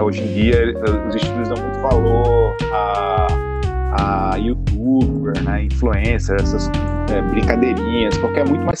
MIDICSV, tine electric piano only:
0, 0, Header, 1, 2, 480
1, 0, Start_track
1, 0, Tempo, 689655
1, 1331, Time_signature, 4, 2, 24, 8
1, 6065, End_track
2, 0, Start_track
2, 0, Title_t, "Tine electric piano"
2, 0, Program_c, 0, 4
2, 0, Note_on_c, 0, 55, 51
2, 0, Note_on_c, 0, 58, 45
2, 0, Note_on_c, 0, 61, 50
2, 0, Note_on_c, 0, 65, 61
2, 0, Note_on_c, 0, 73, 90
2, 124, Note_on_c, 0, 72, 84
2, 136, Note_off_c, 0, 73, 0
2, 351, Note_off_c, 0, 72, 0
2, 368, Note_on_c, 0, 70, 89
2, 524, Note_on_c, 0, 73, 95
2, 531, Note_off_c, 0, 70, 0
2, 606, Note_on_c, 0, 72, 80
2, 612, Note_off_c, 0, 73, 0
2, 762, Note_on_c, 0, 73, 89
2, 769, Note_off_c, 0, 72, 0
2, 1300, Note_off_c, 0, 73, 0
2, 1301, Note_off_c, 0, 55, 0
2, 1303, Note_off_c, 0, 58, 0
2, 1304, Note_off_c, 0, 61, 0
2, 1306, Note_off_c, 0, 65, 0
2, 1325, Note_on_c, 0, 54, 59
2, 1330, Note_on_c, 0, 58, 50
2, 1332, Note_on_c, 0, 60, 56
2, 1335, Note_on_c, 0, 63, 52
2, 1339, Note_on_c, 0, 68, 63
2, 1517, Note_off_c, 0, 54, 0
2, 1520, Note_off_c, 0, 58, 0
2, 1521, Note_off_c, 0, 60, 0
2, 1523, Note_off_c, 0, 63, 0
2, 1525, Note_off_c, 0, 68, 0
2, 2766, Note_on_c, 0, 53, 60
2, 2770, Note_on_c, 0, 57, 54
2, 2773, Note_on_c, 0, 61, 59
2, 2776, Note_on_c, 0, 63, 57
2, 2780, Note_on_c, 0, 68, 66
2, 3071, Note_off_c, 0, 53, 0
2, 3073, Note_off_c, 0, 57, 0
2, 3074, Note_off_c, 0, 61, 0
2, 3076, Note_off_c, 0, 63, 0
2, 3078, Note_off_c, 0, 68, 0
2, 3484, Note_on_c, 0, 51, 93
2, 3488, Note_on_c, 0, 58, 72
2, 3492, Note_on_c, 0, 60, 78
2, 3494, Note_on_c, 0, 61, 79
2, 3499, Note_on_c, 0, 68, 90
2, 3852, Note_off_c, 0, 51, 0
2, 3855, Note_off_c, 0, 58, 0
2, 3856, Note_off_c, 0, 60, 0
2, 3858, Note_off_c, 0, 61, 0
2, 3860, Note_off_c, 0, 68, 0
2, 4445, Note_on_c, 0, 52, 59
2, 4450, Note_on_c, 0, 55, 53
2, 4452, Note_on_c, 0, 59, 57
2, 4456, Note_on_c, 0, 62, 55
2, 4459, Note_on_c, 0, 67, 65
2, 4638, Note_off_c, 0, 52, 0
2, 4640, Note_off_c, 0, 55, 0
2, 4641, Note_off_c, 0, 59, 0
2, 4643, Note_off_c, 0, 62, 0
2, 4645, Note_off_c, 0, 67, 0
2, 4926, Note_on_c, 0, 55, 63
2, 4930, Note_on_c, 0, 58, 55
2, 4935, Note_on_c, 0, 61, 62
2, 4938, Note_on_c, 0, 63, 57
2, 4942, Note_on_c, 0, 70, 72
2, 5160, Note_off_c, 0, 58, 0
2, 5162, Note_off_c, 0, 61, 0
2, 5164, Note_on_c, 0, 54, 57
2, 5166, Note_off_c, 0, 63, 0
2, 5169, Note_on_c, 0, 58, 47
2, 5170, Note_off_c, 0, 70, 0
2, 5171, Note_on_c, 0, 61, 54
2, 5175, Note_on_c, 0, 63, 52
2, 5179, Note_on_c, 0, 70, 64
2, 5231, Note_off_c, 0, 55, 0
2, 5854, Note_off_c, 0, 54, 0
2, 5856, Note_off_c, 0, 58, 0
2, 5857, Note_off_c, 0, 61, 0
2, 5859, Note_off_c, 0, 63, 0
2, 5861, Note_off_c, 0, 70, 0
2, 5884, Note_on_c, 0, 54, 74
2, 5888, Note_on_c, 0, 58, 67
2, 5892, Note_on_c, 0, 61, 69
2, 5895, Note_on_c, 0, 63, 67
2, 5898, Note_on_c, 0, 70, 83
2, 6065, Note_off_c, 0, 54, 0
2, 6065, Note_off_c, 0, 58, 0
2, 6065, Note_off_c, 0, 61, 0
2, 6065, Note_off_c, 0, 63, 0
2, 6065, Note_off_c, 0, 70, 0
2, 6065, End_track
0, 0, End_of_file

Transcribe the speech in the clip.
Hoje em dia, os estúdios dão muito valor a, a youtuber, né, influencer, essas é, brincadeirinhas, porque é muito mais